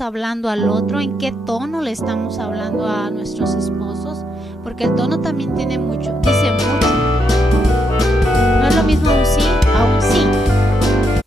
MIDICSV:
0, 0, Header, 1, 6, 480
1, 0, Start_track
1, 0, Key_signature, 1, "major"
1, 0, Tempo, 352113
1, 819, Time_signature, 4, 2, 24, 8
1, 15295, End_track
2, 0, Start_track
2, 0, Title_t, "Saxophone section"
2, 0, Program_c, 0, 65
2, 8521, Note_on_c, 0, 69, 89
2, 8524, Note_on_c, 0, 59, 81
2, 8525, Note_on_c, 0, 74, 102
2, 8526, Note_on_c, 0, 64, 83
2, 8957, Note_off_c, 0, 69, 0
2, 8959, Note_off_c, 0, 59, 0
2, 8959, Note_off_c, 0, 64, 0
2, 8959, Note_off_c, 0, 74, 0
2, 8995, Note_on_c, 0, 71, 90
2, 8997, Note_on_c, 0, 62, 80
2, 9000, Note_on_c, 0, 57, 78
2, 9000, Note_on_c, 0, 64, 73
2, 9277, Note_off_c, 0, 62, 0
2, 9288, Note_on_c, 0, 69, 101
2, 9290, Note_off_c, 0, 71, 0
2, 9291, Note_on_c, 0, 59, 80
2, 9293, Note_off_c, 0, 57, 0
2, 9293, Note_off_c, 0, 64, 0
2, 9293, Note_on_c, 0, 62, 80
2, 9301, Note_on_c, 0, 52, 80
2, 9732, Note_off_c, 0, 69, 0
2, 9734, Note_off_c, 0, 59, 0
2, 9734, Note_off_c, 0, 62, 0
2, 9739, Note_off_c, 0, 52, 0
2, 9790, Note_on_c, 0, 52, 76
2, 9791, Note_on_c, 0, 59, 77
2, 9791, Note_on_c, 0, 67, 87
2, 9797, Note_on_c, 0, 62, 77
2, 10388, Note_off_c, 0, 52, 0
2, 10388, Note_off_c, 0, 59, 0
2, 10388, Note_off_c, 0, 67, 0
2, 10392, Note_off_c, 0, 62, 0
2, 10446, Note_on_c, 0, 66, 89
2, 10449, Note_on_c, 0, 59, 74
2, 10452, Note_on_c, 0, 51, 72
2, 10454, Note_on_c, 0, 57, 75
2, 10716, Note_off_c, 0, 66, 0
2, 10718, Note_off_c, 0, 59, 0
2, 10719, Note_off_c, 0, 51, 0
2, 10720, Note_off_c, 0, 57, 0
2, 10727, Note_on_c, 0, 54, 73
2, 10737, Note_on_c, 0, 59, 68
2, 10739, Note_on_c, 0, 63, 78
2, 10742, Note_on_c, 0, 69, 82
2, 10901, Note_off_c, 0, 54, 0
2, 10906, Note_off_c, 0, 59, 0
2, 10907, Note_off_c, 0, 63, 0
2, 10909, Note_off_c, 0, 69, 0
2, 10916, Note_on_c, 0, 67, 82
2, 10920, Note_on_c, 0, 57, 71
2, 10926, Note_on_c, 0, 51, 71
2, 10927, Note_on_c, 0, 59, 67
2, 11205, Note_off_c, 0, 59, 0
2, 11211, Note_off_c, 0, 67, 0
2, 11214, Note_off_c, 0, 57, 0
2, 11217, Note_off_c, 0, 51, 0
2, 11221, Note_on_c, 0, 59, 75
2, 11222, Note_on_c, 0, 66, 97
2, 11227, Note_on_c, 0, 57, 81
2, 11232, Note_on_c, 0, 51, 78
2, 12118, Note_off_c, 0, 59, 0
2, 12119, Note_off_c, 0, 66, 0
2, 12121, Note_off_c, 0, 57, 0
2, 12124, Note_off_c, 0, 51, 0
2, 12342, Note_on_c, 0, 67, 79
2, 12343, Note_on_c, 0, 59, 84
2, 12352, Note_on_c, 0, 64, 86
2, 12357, Note_on_c, 0, 74, 90
2, 12788, Note_off_c, 0, 67, 0
2, 12789, Note_off_c, 0, 59, 0
2, 12793, Note_off_c, 0, 64, 0
2, 12796, Note_off_c, 0, 74, 0
2, 12837, Note_on_c, 0, 55, 76
2, 12838, Note_on_c, 0, 62, 73
2, 12840, Note_on_c, 0, 71, 82
2, 12846, Note_on_c, 0, 64, 71
2, 13112, Note_off_c, 0, 55, 0
2, 13112, Note_off_c, 0, 62, 0
2, 13114, Note_off_c, 0, 71, 0
2, 13117, Note_off_c, 0, 64, 0
2, 13136, Note_on_c, 0, 64, 82
2, 13142, Note_on_c, 0, 62, 83
2, 13145, Note_on_c, 0, 55, 80
2, 13145, Note_on_c, 0, 69, 91
2, 13578, Note_off_c, 0, 64, 0
2, 13581, Note_off_c, 0, 62, 0
2, 13582, Note_off_c, 0, 55, 0
2, 13583, Note_off_c, 0, 69, 0
2, 13626, Note_on_c, 0, 59, 75
2, 13631, Note_on_c, 0, 67, 85
2, 13632, Note_on_c, 0, 52, 77
2, 13639, Note_on_c, 0, 62, 76
2, 14227, Note_off_c, 0, 59, 0
2, 14230, Note_off_c, 0, 52, 0
2, 14230, Note_off_c, 0, 67, 0
2, 14234, Note_off_c, 0, 62, 0
2, 14272, Note_on_c, 0, 62, 74
2, 14278, Note_on_c, 0, 59, 74
2, 14278, Note_on_c, 0, 65, 82
2, 14287, Note_on_c, 0, 57, 70
2, 14566, Note_off_c, 0, 62, 0
2, 14574, Note_off_c, 0, 59, 0
2, 14574, Note_off_c, 0, 65, 0
2, 14579, Note_off_c, 0, 57, 0
2, 14582, Note_on_c, 0, 62, 65
2, 14584, Note_on_c, 0, 69, 78
2, 14590, Note_on_c, 0, 53, 64
2, 14591, Note_on_c, 0, 59, 64
2, 14750, Note_off_c, 0, 62, 0
2, 14751, Note_off_c, 0, 69, 0
2, 14754, Note_off_c, 0, 53, 0
2, 14755, Note_off_c, 0, 59, 0
2, 14774, Note_on_c, 0, 59, 69
2, 14774, Note_on_c, 0, 62, 65
2, 14776, Note_on_c, 0, 53, 64
2, 14777, Note_on_c, 0, 67, 78
2, 15042, Note_off_c, 0, 59, 0
2, 15042, Note_off_c, 0, 62, 0
2, 15043, Note_off_c, 0, 53, 0
2, 15044, Note_off_c, 0, 67, 0
2, 15060, Note_on_c, 0, 65, 75
2, 15066, Note_on_c, 0, 57, 63
2, 15072, Note_on_c, 0, 62, 69
2, 15078, Note_on_c, 0, 59, 65
2, 15295, Note_off_c, 0, 57, 0
2, 15295, Note_off_c, 0, 59, 0
2, 15295, Note_off_c, 0, 62, 0
2, 15295, Note_off_c, 0, 65, 0
2, 15295, End_track
3, 0, Start_track
3, 0, Title_t, "Grand piano"
3, 0, Program_c, 1, 0
3, 788, Note_on_c, 1, 43, 45
3, 809, Note_on_c, 1, 55, 38
3, 825, Note_on_c, 1, 57, 37
3, 838, Note_on_c, 1, 66, 38
3, 861, Note_on_c, 1, 71, 47
3, 2703, Note_on_c, 1, 42, 44
3, 2715, Note_off_c, 1, 57, 0
3, 2720, Note_on_c, 1, 54, 42
3, 2724, Note_off_c, 1, 43, 0
3, 2734, Note_off_c, 1, 55, 0
3, 2735, Note_on_c, 1, 57, 43
3, 2748, Note_off_c, 1, 66, 0
3, 2749, Note_on_c, 1, 64, 41
3, 2760, Note_off_c, 1, 71, 0
3, 2768, Note_on_c, 1, 72, 49
3, 3243, Note_on_c, 1, 78, 38
3, 3382, Note_on_c, 1, 76, 38
3, 3514, Note_off_c, 1, 78, 0
3, 3548, Note_on_c, 1, 74, 40
3, 3624, Note_off_c, 1, 76, 0
3, 3661, Note_off_c, 1, 54, 0
3, 3670, Note_on_c, 1, 47, 37
3, 3681, Note_off_c, 1, 42, 0
3, 3682, Note_on_c, 1, 54, 38
3, 3690, Note_off_c, 1, 57, 0
3, 3704, Note_off_c, 1, 64, 0
3, 3710, Note_on_c, 1, 57, 40
3, 3713, Note_off_c, 1, 72, 0
3, 3720, Note_on_c, 1, 63, 34
3, 3737, Note_on_c, 1, 71, 46
3, 3787, Note_off_c, 1, 74, 0
3, 4633, Note_on_c, 1, 40, 53
3, 4642, Note_on_c, 1, 52, 47
3, 4644, Note_off_c, 1, 47, 0
3, 4648, Note_on_c, 1, 55, 49
3, 4650, Note_off_c, 1, 54, 0
3, 4660, Note_on_c, 1, 66, 45
3, 4663, Note_on_c, 1, 74, 54
3, 4664, Note_off_c, 1, 57, 0
3, 4669, Note_off_c, 1, 63, 0
3, 4678, Note_off_c, 1, 71, 0
3, 6565, Note_off_c, 1, 40, 0
3, 6569, Note_off_c, 1, 52, 0
3, 6573, Note_off_c, 1, 55, 0
3, 6579, Note_off_c, 1, 66, 0
3, 6580, Note_off_c, 1, 74, 0
3, 6590, Note_on_c, 1, 52, 45
3, 6592, Note_on_c, 1, 45, 53
3, 6596, Note_on_c, 1, 71, 61
3, 6597, Note_on_c, 1, 55, 51
3, 6600, Note_on_c, 1, 60, 50
3, 7470, Note_on_c, 1, 38, 48
3, 7506, Note_on_c, 1, 50, 43
3, 7544, Note_off_c, 1, 52, 0
3, 7545, Note_off_c, 1, 45, 0
3, 7545, Note_on_c, 1, 54, 47
3, 7547, Note_off_c, 1, 55, 0
3, 7547, Note_off_c, 1, 71, 0
3, 7549, Note_off_c, 1, 60, 0
3, 7575, Note_on_c, 1, 64, 42
3, 7604, Note_on_c, 1, 72, 49
3, 8024, Note_on_c, 1, 74, 41
3, 8257, Note_on_c, 1, 76, 40
3, 8386, Note_off_c, 1, 74, 0
3, 8464, Note_off_c, 1, 38, 0
3, 8482, Note_off_c, 1, 50, 0
3, 8501, Note_off_c, 1, 54, 0
3, 8517, Note_off_c, 1, 64, 0
3, 8531, Note_off_c, 1, 72, 0
3, 8592, Note_off_c, 1, 76, 0
3, 9284, Note_on_c, 1, 59, 47
3, 9287, Note_on_c, 1, 57, 52
3, 9291, Note_on_c, 1, 62, 49
3, 9293, Note_on_c, 1, 64, 55
3, 9442, Note_off_c, 1, 59, 0
3, 9443, Note_off_c, 1, 57, 0
3, 9445, Note_off_c, 1, 62, 0
3, 9446, Note_off_c, 1, 64, 0
3, 10251, Note_on_c, 1, 55, 49
3, 10253, Note_on_c, 1, 57, 47
3, 10262, Note_on_c, 1, 63, 46
3, 10268, Note_on_c, 1, 66, 54
3, 10405, Note_off_c, 1, 55, 0
3, 10406, Note_off_c, 1, 57, 0
3, 10411, Note_off_c, 1, 63, 0
3, 10414, Note_off_c, 1, 66, 0
3, 11856, Note_on_c, 1, 55, 52
3, 11862, Note_on_c, 1, 63, 48
3, 11867, Note_on_c, 1, 66, 62
3, 11868, Note_on_c, 1, 57, 53
3, 12132, Note_off_c, 1, 55, 0
3, 12134, Note_off_c, 1, 63, 0
3, 12137, Note_off_c, 1, 66, 0
3, 12138, Note_off_c, 1, 57, 0
3, 13755, Note_on_c, 1, 55, 56
3, 13761, Note_on_c, 1, 62, 49
3, 13763, Note_on_c, 1, 59, 54
3, 13769, Note_on_c, 1, 66, 62
3, 14041, Note_off_c, 1, 55, 0
3, 14045, Note_off_c, 1, 62, 0
3, 14046, Note_off_c, 1, 59, 0
3, 14049, Note_off_c, 1, 66, 0
3, 14732, Note_on_c, 1, 59, 48
3, 14733, Note_on_c, 1, 65, 58
3, 14734, Note_on_c, 1, 57, 59
3, 14735, Note_on_c, 1, 62, 47
3, 15010, Note_off_c, 1, 59, 0
3, 15011, Note_off_c, 1, 65, 0
3, 15012, Note_off_c, 1, 57, 0
3, 15012, Note_off_c, 1, 62, 0
3, 15295, End_track
4, 0, Start_track
4, 0, Title_t, "Upright bass"
4, 0, Program_c, 2, 32
4, 8496, Note_on_c, 2, 31, 75
4, 9227, Note_off_c, 2, 31, 0
4, 9282, Note_on_c, 2, 38, 63
4, 9446, Note_off_c, 2, 38, 0
4, 9452, Note_on_c, 2, 35, 79
4, 10367, Note_off_c, 2, 35, 0
4, 10416, Note_on_c, 2, 35, 72
4, 11330, Note_off_c, 2, 35, 0
4, 11372, Note_on_c, 2, 30, 76
4, 12106, Note_off_c, 2, 30, 0
4, 12160, Note_on_c, 2, 39, 63
4, 12319, Note_off_c, 2, 39, 0
4, 12327, Note_on_c, 2, 28, 78
4, 13063, Note_off_c, 2, 28, 0
4, 13288, Note_on_c, 2, 31, 79
4, 14207, Note_off_c, 2, 31, 0
4, 14253, Note_on_c, 2, 31, 77
4, 15170, Note_off_c, 2, 31, 0
4, 15216, Note_on_c, 2, 38, 79
4, 15295, Note_off_c, 2, 38, 0
4, 15295, End_track
5, 0, Start_track
5, 0, Title_t, "Muted upright bass strokes"
5, 13112, Note_on_c, 9, 29, 34
5, 13249, Note_off_c, 9, 29, 0
5, 15295, End_track
6, 0, Start_track
6, 0, Title_t, "Drums"
6, 8498, Note_on_c, 9, 36, 32
6, 8500, Note_on_c, 9, 46, 41
6, 8634, Note_off_c, 9, 36, 0
6, 8636, Note_off_c, 9, 46, 0
6, 8978, Note_on_c, 9, 38, 55
6, 8978, Note_on_c, 9, 42, 43
6, 9114, Note_off_c, 9, 38, 0
6, 9114, Note_off_c, 9, 42, 0
6, 9288, Note_on_c, 9, 38, 73
6, 9288, Note_on_c, 9, 51, 63
6, 9424, Note_off_c, 9, 38, 0
6, 9424, Note_off_c, 9, 51, 0
6, 9939, Note_on_c, 9, 38, 61
6, 9939, Note_on_c, 9, 42, 52
6, 10075, Note_off_c, 9, 38, 0
6, 10075, Note_off_c, 9, 42, 0
6, 10240, Note_on_c, 9, 46, 34
6, 10377, Note_off_c, 9, 46, 0
6, 10421, Note_on_c, 9, 36, 32
6, 10422, Note_on_c, 9, 46, 41
6, 10557, Note_off_c, 9, 36, 0
6, 10558, Note_off_c, 9, 46, 0
6, 10897, Note_on_c, 9, 38, 59
6, 10897, Note_on_c, 9, 42, 46
6, 11033, Note_off_c, 9, 38, 0
6, 11033, Note_off_c, 9, 42, 0
6, 11203, Note_on_c, 9, 36, 46
6, 11206, Note_on_c, 9, 46, 39
6, 11340, Note_off_c, 9, 36, 0
6, 11342, Note_off_c, 9, 46, 0
6, 11378, Note_on_c, 9, 36, 32
6, 11378, Note_on_c, 9, 46, 42
6, 11514, Note_off_c, 9, 36, 0
6, 11515, Note_off_c, 9, 46, 0
6, 11862, Note_on_c, 9, 38, 65
6, 11862, Note_on_c, 9, 42, 52
6, 11999, Note_off_c, 9, 38, 0
6, 11999, Note_off_c, 9, 42, 0
6, 12161, Note_on_c, 9, 46, 34
6, 12297, Note_off_c, 9, 46, 0
6, 12331, Note_on_c, 9, 46, 40
6, 12334, Note_on_c, 9, 36, 31
6, 12467, Note_off_c, 9, 46, 0
6, 12471, Note_off_c, 9, 36, 0
6, 12810, Note_on_c, 9, 38, 55
6, 12810, Note_on_c, 9, 42, 46
6, 12946, Note_off_c, 9, 38, 0
6, 12946, Note_off_c, 9, 42, 0
6, 13115, Note_on_c, 9, 51, 67
6, 13117, Note_on_c, 9, 36, 75
6, 13251, Note_off_c, 9, 51, 0
6, 13254, Note_off_c, 9, 36, 0
6, 13778, Note_on_c, 9, 38, 64
6, 13778, Note_on_c, 9, 42, 54
6, 13915, Note_off_c, 9, 38, 0
6, 13915, Note_off_c, 9, 42, 0
6, 14082, Note_on_c, 9, 46, 38
6, 14218, Note_off_c, 9, 46, 0
6, 14256, Note_on_c, 9, 46, 44
6, 14257, Note_on_c, 9, 36, 30
6, 14393, Note_off_c, 9, 46, 0
6, 14394, Note_off_c, 9, 36, 0
6, 14743, Note_on_c, 9, 38, 61
6, 14743, Note_on_c, 9, 42, 49
6, 14879, Note_off_c, 9, 38, 0
6, 14879, Note_off_c, 9, 42, 0
6, 15038, Note_on_c, 9, 46, 36
6, 15174, Note_off_c, 9, 46, 0
6, 15219, Note_on_c, 9, 46, 41
6, 15221, Note_on_c, 9, 36, 30
6, 15295, Note_off_c, 9, 36, 0
6, 15295, Note_off_c, 9, 46, 0
6, 15295, End_track
0, 0, End_of_file